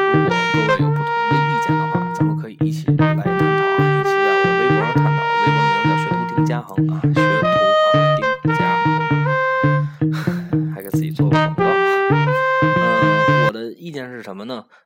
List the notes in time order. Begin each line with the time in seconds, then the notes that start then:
Already playing: G4
0.14 D#3
0.28 F3 A#4
0.54 D#3
0.69 C5
0.79 D3 A#4
1.31 D3
1.69 D#3
1.95 F3
2.20 D#3
2.61 D#3
2.88 D3
2.99 D#3 D#4
3.26 F3 G4
3.40 D#3
3.78 D3
4.04 G4
4.44 F3
4.70 D#3
4.81 A#4
4.95 D3 A#4
5.46 D3
5.85 D#3
6.11 F3
6.38 D#3
6.78 D#3
7.04 D3
7.16 D#3 C5
7.42 F3 D#5
7.56 muted clean electric guitar stroke
7.94 D3
8.22 C5
8.45 D#3 A#4
8.60 F3
8.85 D#3
8.99 A#4
9.11 D3
9.26 C5
9.64 D3
10.02 D#3
10.27 F3
10.53 D#3
10.94 D#3
11.19 D3
11.32 D#3 D#4
11.58 F3 G4
12.10 D3 A#4
12.27 C5
12.62 D#3
12.76 F3
13.02 D#3
13.28 D3